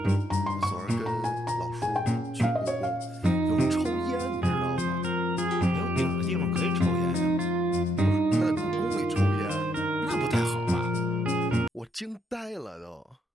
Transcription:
Already playing: G2 D#4 F4 A#4
0.05 G2, shaker
0.20 shaker
0.30 G2 A#5, shaker
0.46 C6, shaker
0.63 G#2 C#6
0.67 shaker
0.79 shaker
0.89 A#2, shaker
1.06 A#5, shaker
1.24 G#5, shaker
1.36 shaker
1.47 A#5, shaker
1.82 G#4 G#5, shaker
1.95 G5, shaker
2.06 A#2 C#4, shaker
2.24 shaker
2.40 A#2 F5, shaker
2.55 D#5
2.66 C#5, shaker
2.83 F5, shaker
3.01 shaker
3.13 shaker
3.24 F2 D#4, shaker
3.58 C3 F3, shaker
3.73 shaker
3.84 G#3 F4, shaker
4.20 C4, shaker
4.33 shaker
4.43 F2 C3 G#4, shaker
4.78 F3 C5, shaker
5.04 C4 A#4, shaker
5.38 F4 G#4, shaker
5.50 G4, shaker
5.61 F2 G4, shaker
5.96 C3 F3, shaker
6.09 shaker
6.22 G#3, shaker
6.56 C4 G4, shaker
6.70 shaker
6.80 F2 C3 F4, shaker
7.14 F3 D#4, shaker
7.39 F4, shaker
7.73 F2, shaker
7.86 shaker
7.98 G2 D#4, shaker
8.31 A#2 D#3, shaker
8.46 shaker
8.56 G#3 F4, shaker
8.73 A#3
8.91 D#4, shaker
9.16 G2 G4, shaker
9.49 D#3 C5, shaker
9.74 D#4 A#4, shaker
10.09 F4 G#4, shaker
10.23 shaker
10.33 A#2 A#4, shaker
10.67 F2 F3, shaker
10.82 shaker
10.94 G#3, shaker
11.26 C#4 G#4, shaker
11.41 shaker
11.50 F2 A#2 A#4, shaker

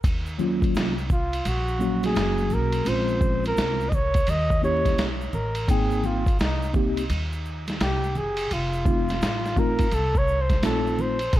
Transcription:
0.04 D#2, kick, ride, shaker
0.26 shaker
0.38 F#3 A#3 C#4 F4, high conga, low conga, shaker
0.62 kick, ride, shaker
0.75 C2, snare, hi-hat pedal, ride, shaker
0.98 shaker
1.10 F4, kick, low conga, shaker
1.33 ride, shaker
1.45 A#1 F#4, ride, high conga, shaker
1.68 shaker
1.79 F#3 A#3 C#4 F#4, shaker
2.03 G#4, snare, ride, high conga, shaker
2.15 F#1, snare, hi-hat pedal, ride, shaker
2.38 shaker
2.50 B1 A#4, low conga, shaker
2.72 ride, shaker
2.85 A#1 G#3 C4 C#4 F4 C5, ride, shaker
3.08 shaker
3.21 kick, high conga, low conga, shaker
3.44 A#4, ride, shaker
3.57 C2, snare, hi-hat pedal, ride, shaker
3.80 shaker
3.89 D#5, kick, low conga, shaker
3.95 C#5
4.14 kick, ride, shaker
4.27 D#2 D#5, ride, high conga, shaker
4.50 kick, shaker
4.62 A#3 C#4 E4 G4 C#5, shaker
4.85 kick, snare, ride, high conga, shaker
4.98 B1, snare, hi-hat pedal, ride, shaker
5.21 shaker
5.33 A1 A#4, low conga, shaker
5.55 ride, shaker
5.68 G#1 A#3 C4 D#4 G#4 G5, kick, ride, shaker
5.91 shaker
6.04 F4, high conga, low conga, shaker
6.26 kick, ride, shaker
6.39 C2 D#4, snare, hi-hat pedal, ride, shaker
6.63 shaker
6.73 A#3 C4 D#4 G4, kick, low conga, shaker
6.97 ride, shaker
7.10 D#2, ride, high conga, shaker
7.33 shaker
7.45 shaker
7.68 snare, ride, high conga, shaker
7.80 C2 G4, snare, hi-hat pedal, ride, shaker
8.04 shaker
8.15 F#1 G#4, low conga, shaker
8.37 ride, shaker
8.51 F1 F4, ride, shaker
8.73 shaker
8.85 A3 C4 D#4 F4, kick, high conga, low conga, shaker
9.08 snare, ride, shaker
9.21 A1, snare, hi-hat pedal, ride, shaker
9.45 snare, shaker
9.56 A3 C4 D#4 F4 A#4, kick, low conga, shaker
9.79 kick, ride, shaker
9.91 C2 A4, ride, high conga, shaker
10.15 C#5, kick, shaker
10.28 shaker
10.41 C5
10.50 kick, snare, ride, high conga, shaker
10.62 A#1 A3 C4 D#4 F4 A4, snare, hi-hat pedal, ride, shaker
10.87 shaker
10.99 C5, low conga, shaker
11.19 ride, shaker
11.33 A#1 G#4, kick, ride, shaker

